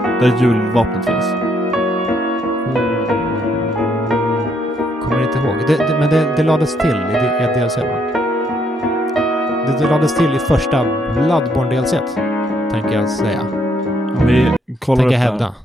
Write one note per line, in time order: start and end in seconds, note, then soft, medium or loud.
0.04 0.31 F#3 medium
0.04 0.31 A#3 medium
0.04 0.31 E4 medium
0.04 1.02 F#4 medium
0.40 0.65 F#3 medium
0.40 0.66 A#3 soft
0.40 0.65 E4 medium
0.74 0.99 F#3 medium
0.74 0.99 A#3 medium
0.74 0.99 E4 medium
1.07 1.33 F#3 medium
1.07 1.33 A#3 medium
1.07 1.33 E4 medium
1.07 1.70 D#5 medium
1.41 1.66 F#3 medium
1.41 1.67 A#3 medium
1.41 1.67 E4 medium
1.73 2.00 F#3 medium
1.73 2.01 A#3 medium
1.73 2.01 E4 medium
1.73 2.71 C#5 medium
2.08 2.34 A#3 medium
2.08 2.34 C#4 medium
2.08 2.34 E4 medium
2.43 2.68 A#3 medium
2.43 2.68 C#4 medium
2.43 2.68 E4 medium
2.75 3.01 A#3 medium
2.75 3.01 C#4 medium
2.75 3.02 E4 medium
2.75 3.10 B4 medium
3.08 3.34 A#3 medium
3.08 3.35 C#4 medium
3.08 3.35 E4 medium
3.08 3.72 A#4 medium
3.42 3.68 A#3 medium
3.42 3.68 C#4 soft
3.42 3.68 E4 medium
3.76 4.03 A#3 medium
3.76 4.03 C#4 medium
3.76 4.03 E4 medium
3.76 4.10 G#4 medium
4.11 4.36 A#3 medium
4.11 4.36 D#4 medium
4.11 4.36 G4 medium
4.11 5.08 A#4 medium
4.44 4.70 A#3 medium
4.44 4.70 D#4 soft
4.44 4.70 G4 medium
4.78 5.04 A#3 medium
4.78 5.04 D#4 medium
4.78 5.04 G4 medium
5.10 5.37 A#3 medium
5.10 5.37 D#4 medium
5.10 5.37 G4 medium
5.10 5.81 C#5 medium
5.44 5.71 A#3 medium
5.44 5.71 D#4 medium
5.44 5.71 G4 medium
5.78 6.05 A#3 medium
5.78 6.05 D#4 medium
5.78 6.05 G4 medium
5.78 6.77 D#5 medium
6.12 6.38 B3 medium
6.12 6.39 F#4 medium
6.12 6.39 G#4 medium
6.46 6.72 B3 medium
6.46 6.73 F#4 soft
6.46 6.73 G#4 medium
6.80 7.06 B3 medium
6.80 7.06 F#4 medium
6.80 7.07 G#4 medium
6.80 7.15 E5 medium
7.13 7.40 B3 medium
7.13 7.40 F#4 medium
7.13 7.40 G#4 medium
7.13 8.19 D#5 medium
7.46 7.73 B3 medium
7.46 7.73 F#4 medium
7.46 7.74 G#4 medium
7.81 8.07 B3 medium
7.81 8.08 F#4 medium
7.81 8.08 G#4 medium
8.14 8.41 A#3 medium
8.14 8.41 E4 medium
8.14 8.41 F#4 medium
8.14 9.19 A#4 medium
8.49 8.75 A#3 medium
8.49 8.75 E4 soft
8.49 8.75 F#4 medium
8.83 9.09 A#3 medium
8.83 9.09 E4 medium
8.83 9.09 F#4 medium
9.16 9.42 A#3 medium
9.16 9.42 E4 medium
9.16 9.42 F#4 medium
9.16 9.85 D#5 medium
9.49 9.75 A#3 medium
9.49 9.75 E4 medium
9.49 9.75 F#4 medium
9.82 10.08 A#3 medium
9.82 10.08 E4 medium
9.82 10.09 F#4 medium
9.82 10.17 C#5 medium
10.16 10.42 B3 medium
10.16 10.42 C#4 medium
10.16 10.42 E4 medium
10.16 13.49 C#5 medium
10.50 10.76 B3 medium
10.50 10.76 C#4 medium
10.50 10.76 E4 medium
10.82 11.09 B3 medium
10.82 11.09 C#4 medium
10.82 11.09 E4 medium
11.16 11.42 B3 medium
11.16 11.42 C#4 medium
11.16 11.43 E4 medium
11.50 11.76 B3 medium
11.50 11.76 C#4 medium
11.50 11.76 E4 medium
11.82 12.09 B3 medium
11.82 12.09 C#4 medium
11.82 12.09 E4 medium
12.16 12.43 G#3 medium
12.16 12.43 C#4 medium
12.16 12.43 D#4 medium
12.50 12.76 G#3 medium
12.50 12.76 C#4 medium
12.50 12.76 D#4 medium
12.84 13.10 G#3 medium
12.84 13.10 C#4 medium
12.84 13.10 D#4 medium
13.18 13.44 G3 medium
13.18 13.45 C#4 medium
13.18 13.45 D#4 medium
13.52 13.78 G3 medium
13.52 13.79 C#4 medium
13.52 13.79 D#4 medium
13.86 14.12 G3 medium
13.86 14.12 C#4 soft
13.86 14.12 D#4 medium
14.18 14.57 D#2 medium
14.18 14.57 A#2 medium
14.18 14.57 F#3 medium
14.18 14.46 F#3 medium
14.18 14.46 A#3 medium
14.18 14.57 D#4 medium
14.18 14.46 D#4 medium
14.53 14.57 F#3 medium
14.53 14.57 A#3 medium
14.53 14.57 D#4 medium
14.53 14.57 B4 medium